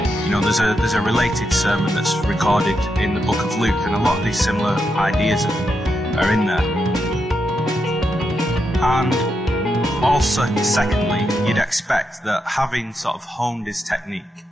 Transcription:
<<
  \new Staff \with { instrumentName = "Clean electric guitar" } { \time 4/4 \key b \major \tempo 4 = 166 fis'4 ais'8 fis'8 ais'8 gis'8 ais'8 fis'8 | ais'4 fis'8 ais'8 cis''8 fis'8 ais'8 cis''8 | fis'4 b'8 fis'8 ais'8 gis'8 ais'8 fis'8 | b'4 gis'8 b'8 dis''8 gis'8 b'8 cis''8 |
fis'4 ais'8 fis'8 ais'8 gis'8 ais'8 fis'8 | ais'4 fis'8 ais'8 cis''8 fis'8 ais'8 cis''8 | fis'4 ais'8 fis'8 ais'8 gis'8 ais'8 fis'8 | r4 gis'8 b'8 dis''8 gis'8 b'8 cis''8 | }
  \new Staff \with { instrumentName = "Clean electric guitar" } { \time 4/4 \key b \major << { r8 cis'8 fis'4 b16 cis'16 ais'8 dis'16 fis'8. | r8 cis'8 fis'4 cis'8 ais'8 dis'16 fis'8. | r8 b16 cis'16 dis'4 b16 cis'16 gis'8 dis'4~ | dis'8 b16 cis'16 dis'4 b16 cis'16 gis'8 dis'4~ |
dis'8 b16 cis'16 fis'4 cis'8 ais'8 fis'4 | r8 cis'8 fis'4 cis'8 gis'16 ais'4~ ais'16 | r8 e'8 gis'4 e'8 gis'8 gis'4 | <gis b fis' ais'>8 b8 fis'4 b8 gis'16 ais'4~ ais'16 | } \\ { <dis fis>4. fis2 fis8 | dis4. fis2 fis8 | dis4. fis2 fis8 | dis4. fis2 fis8 |
dis4. fis2 fis8 | dis4. fis4. dis8 e8 | fis4. cis'2 cis'8 | gis,4. gis4. dis8 e8 | } >> }
  \new Staff \with { instrumentName = "Fingered electric bass" } { \clef bass \time 4/4 \key b \major dis,8. dis,8 r8. dis,8 fis,8 ais,,8 cis,16 r16 | ais,,8 r16 dis4~ dis16 dis8 dis,16 dis8 ais,,8. | dis,8. dis,8 r8. dis,8 dis,8 fis,8 ais,,16 r16 | fis,8 r16 dis4~ dis16 dis8 dis,16 dis8 fis,8. |
dis,8. dis,8 r8. dis,8 fis,8 ais,,8 cis,16 r16 | ais,,8 r16 dis4~ dis16 dis8 dis,16 dis8 ais,,8. | fis,8. fis,8 r8. fis,8 ais,8 cis,8 fis,16 r16 | gis,8 r16 gis,4~ gis,16 gis,8 gis,16 gis,8 gis,8. | }
  \new DrumStaff \with { instrumentName = "Drums" } \drummode { \time 4/4 <cymc bd tomfh>8. tomfh16 sn16 tomfh8. <bd tomfh>8. tomfh16 <sn toml>8 tomfh8 | <bd tomfh>8 tomfh16 tomfh16 sn16 tomfh8. <bd tomfh>16 toml16 tomfh16 tomfh16 <sn toml>16 tomfh16 <bd tomfh>8 | <bd tomfh>8. tomfh16 sn16 tomfh8. <bd tomfh>8. tomfh16 <sn toml>8 tomfh8 | <bd tomfh>8 tomfh16 tomfh16 sn16 tomfh8. <bd tomfh>16 toml16 tomfh16 tomfh16 <sn toml>16 tomfh16 <bd tomfh>8 |
<bd tomfh>8. tomfh16 sn16 tomfh8. <bd tomfh>8. tomfh16 <sn toml>8 tomfh8 | <bd tomfh>8 tomfh16 tomfh16 sn16 tomfh8. <bd tomfh>16 toml16 tomfh16 tomfh16 <sn toml>16 tomfh16 <bd tomfh>8 | <bd tomfh>8. tomfh16 sn16 tomfh8. <bd tomfh>8. tomfh16 <sn toml>8 tomfh8 | <bd tomfh>8 tomfh16 tomfh16 sn16 tomfh8. <bd tomfh>16 toml16 tomfh16 tomfh16 sn8 tomfh8 | }
>>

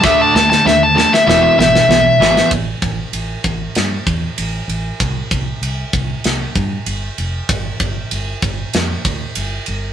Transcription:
<<
  \new Staff \with { instrumentName = "Lead electric guitar" } { \time 4/4 \key a \minor \tempo 4 = 96 e''16 a''16 a''16 a''16 e''16 a''16 a''16 e''16 e''16 e''16 e''4. | r1 | r1 | r1 | }
  \new Staff \with { instrumentName = "Distorted electric guitar" } { \clef bass \time 4/4 \key a \minor <d a d'>8 <d a>8 <d a>8 <d a>8 <e, b, e>8 <e, b,>8 <e, b,>8 <e, b, e>8 | r1 | r1 | r1 | }
  \new Staff \with { instrumentName = "Overdriven electric guitar" } { \clef bass \time 4/4 \key a \minor <d a d'>8 <d a>8 <d a>8 <d a>8 <e, b, e>8 <e, b,>8 <e, b,>8 <e, b, e>8 | r1 | r1 | r1 | }
  \new Staff \with { instrumentName = "Fingered electric bass" } { \clef bass \time 4/4 \key a \minor d,8 d,8 dis,4 e,,8 gis,,8 b,,8 gis,,8 | a,,8 a,,8 a,,8 a,,8 g,8 e,8 a,,8 a,,8 | c,8 c,8 c,8 c,8 c,8 g,8 g,,8 f,,8 | g,,8 g,,8 g,,8 g,,8 f,8 d,8 g,,8 g,,8 | }
  \new DrumStaff \with { instrumentName = "Drums" } \drummode { \time 4/4 <bd sn>8 sn16 sn16 sn8 sn16 sn16 sn8 sn16 sn16 sn8 sn16 sn16 | <bd cymr>8 <bd cymr>8 cymr8 <bd cymr>8 <cymr sn>8 <bd cymr>8 cymr8 cymr8 | <bd cymr>8 <bd cymr>8 cymr8 <bd cymr>8 <cymr sn>8 <bd cymr>8 cymr8 cymr8 | <bd cymr>8 <bd cymr>8 cymr8 <bd cymr>8 <cymr sn>8 <bd cymr>8 cymr8 cymr8 | }
>>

